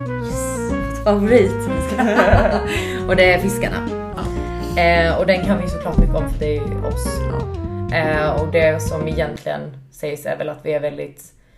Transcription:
Already playing: B1
0.06 B3 B4, closed hi-hat
0.21 A#3 A#4
0.30 A#1 C4 C5, open hi-hat
0.55 A#3 A#4, closed hi-hat
0.69 G3 B3 C#4 C#5, kick, crash
0.79 A1
0.94 snare
1.04 closed hi-hat
1.19 G3 G4, open hi-hat
1.28 G#1, snare, open hi-hat
1.43 A#3 A#4, kick
1.53 closed hi-hat
1.67 G3 C4 D#4 C5
1.77 D#2, open hi-hat
1.99 A3 A#3 A4, closed hi-hat
2.04 A#4
2.16 B3 B4, snare, ride
2.26 C#2
2.41 A#3 A#4
2.51 G#3 G#4, closed hi-hat
2.65 F2
2.75 F#2 F#3 F#4, open hi-hat
3.00 closed hi-hat
3.14 F#3 G#3 D#4 F#4, open hi-hat
3.24 B1, open hi-hat
3.40 A#3 A#4
3.49 closed hi-hat
3.63 F#3 G#3 D#4, snare, open hi-hat
3.73 F#1 A#3 A#4, open hi-hat
3.87 G#3 G#4, snare, ride
4.12 F2 F#3 F#4
4.22 A#1 F3 F4, snare, open hi-hat
4.36 F3 G#3 D4, kick
4.46 closed hi-hat
4.60 F3 G#3 D4, open hi-hat
4.70 D2, open hi-hat
4.95 F3 G#3 D4, closed hi-hat
5.09 snare, open hi-hat
5.19 D#2, ride
5.34 F5, snare
5.43 A#1 D#3 A#3 D4 G4 D#5, hi-hat pedal, ride
5.58 C#5, ride
5.68 D2 D5, ride
5.83 A#4, ride
5.93 C2 G4, hi-hat pedal, ride
6.08 D#4
6.17 A#1 C#4, ride
6.31 snare
6.41 G#1, hi-hat pedal, ride
6.56 G#4, ride
6.65 G1 G4, ride
6.82 A4
6.90 B1 B4, hi-hat pedal, ride
7.05 G#3 C4 G4 A#4 C#5, ride
7.14 C2 C5, ride
7.29 A#4, kick
7.39 F2, hi-hat pedal, ride
7.43 G4
7.54 E4, kick, ride
7.64 G2 F4
7.89 A#2, hi-hat pedal, ride
8.03 D#3 F#3 C#4 F4
8.13 D#2 G#4, ride
8.27 A#4, muted upright bass stroke, kick
8.37 F#2, hi-hat pedal, ride
8.53 G#4
8.61 G#2, ride
8.65 A#4
8.86 F2 C5, hi-hat pedal, ride
9.00 F3 A#3 D#4, ride
9.11 C#2 F3 A#3 D#4, ride
9.25 muted upright bass stroke

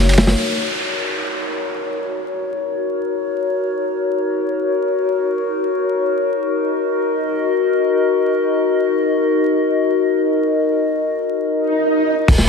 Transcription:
Already playing: F#1 D#4 F#4 A#4 C#5
0.09 snare, closed hi-hat, open hi-hat
0.14 snare, closed hi-hat
0.18 snare, closed hi-hat, open hi-hat
0.27 snare, open hi-hat
0.36 D#4 F#4 A#4 C#5, downlifter
6.33 D#5
11.54 swell
12.28 D#1 D#4 F#4 A#4 C#5, kick, open hi-hat, crash, sub drop
12.38 snare

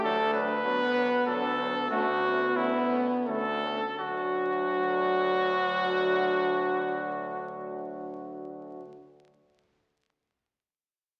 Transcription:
Already playing: A3
0.03 D2 F#3 D4 A4
0.34 F#3 D4 B4
0.65 D2 F#3 B3 D4
0.96 F#3 D4
1.27 D2 F#3 D4 A4
1.59 F#3 D4
1.91 D2 A3 C#4 F#4
2.23 A3 B3 C#4
2.56 D2 A3 C#4 E4
2.92 A3 C#4
3.27 D2 A3 C#4 A4
3.64 A3 C#4
4.00 D2 D3 F#3 A3 F#4

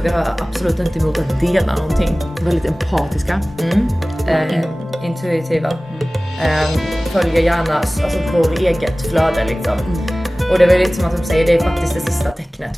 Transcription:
Already playing: G1 A3 E4 A4 B4 C5
0.08 C5, kick, high bongo, shaker
0.25 shaker
0.38 A1, finger snap, cross-stick, shaker
0.55 finger snap, cross-stick, low bongo, shaker
0.69 kick, low conga, shaker
0.86 B4, shaker
0.99 A1 C5, low conga, shaker
1.15 A4 D5, finger snap, cross-stick, low bongo, shaker
1.30 C5 E5, kick, high bongo, shaker
1.46 D5, shaker
1.60 C2 B4, shaker
1.77 A4 C5, shaker
1.89 D2 D3 D4 F4 E5, kick, low conga, shaker
2.07 C5, shaker
2.21 D5, low bongo, shaker
2.37 D2, finger snap, cross-stick, shaker
2.51 D5, kick, high bongo, shaker
2.67 shaker
2.81 C2, finger snap, cross-stick, shaker
2.98 finger snap, cross-stick, low bongo, shaker
3.11 D2, kick, low conga, shaker
3.28 C5, shaker
3.42 low conga, shaker
3.59 A4, low bongo, shaker
3.71 D5, finger snap, kick, cross-stick, high bongo, shaker
3.89 E2, shaker
4.01 D3 D4 F4 C5 E5, finger snap, cross-stick, shaker
4.19 B1 A4, shaker
4.31 C3 C4 C5 E5
4.49 B4
4.63 C5
4.93 C5
5.54 high tom, reverse cymbal
5.71 B4, high tom
6.01 A4, mid tom
6.15 C5, mid tom
6.44 C3 C4 B4 E5, floor tom
6.62 A4, floor tom
6.74 A1 B2 C3 A3 E4 A4 C5, kick, downlifter, low conga, shaker
6.92 B4, shaker
7.06 C5, high bongo, low bongo, shaker
7.22 A1 E4, finger snap, cross-stick, low bongo, shaker
7.36 C5, kick, high bongo, shaker
7.52 shaker
7.66 E4, finger snap, cross-stick, shaker
7.83 A1, finger snap, cross-stick, low bongo, shaker
7.97 C2 D4, kick, low conga, shaker
8.13 B4, shaker
8.26 A3 E4 B4 C5, low conga, shaker
8.43 B1 A4, low bongo, shaker
8.56 C5, finger snap, kick, cross-stick, high bongo, shaker
8.74 shaker
8.87 G1 B4, finger snap, cross-stick, shaker
9.04 A4, shaker
9.16 A1 A3 E4 C5 C#5, kick, low conga, shaker
9.25 D5
9.34 B4, shaker
9.48 C5, high bongo, low bongo, shaker
9.64 C2 E4, finger snap, cross-stick, low bongo, shaker
9.78 C5, kick, high bongo, shaker
9.95 shaker
10.08 E4, finger snap, cross-stick, shaker
10.25 A1, finger snap, cross-stick, low bongo, shaker
10.39 B4, kick, low conga, shaker
10.56 B4, shaker
10.68 A1 A3 E4 B4 C5, low conga, shaker
10.85 A4, finger snap, cross-stick, low bongo, shaker
10.99 C2 C5, kick, high bongo, shaker
11.17 shaker
11.30 G1 A4 B4, shaker
11.47 A4, shaker
11.59 D2 D3 D4 F4 E5, kick, low conga, shaker
11.77 C5, shaker
11.90 D5, high bongo, low bongo, shaker
12.07 D2 F4, finger snap, cross-stick, low bongo, shaker
12.21 D5, kick, high bongo, shaker

